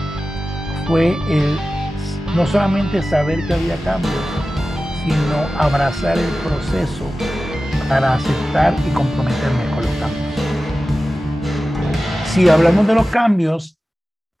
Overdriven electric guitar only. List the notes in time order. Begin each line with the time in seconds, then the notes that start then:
Already playing: G2 D3 G3
1.38 G2 D3 G3
3.51 F2 C3 F3
5.61 F2 C3 F3
7.71 D3 A3 D4
9.82 D3 A3 D4
11.94 A2 E3 A3
12.27 A2 E3
12.46 D3 A3 D4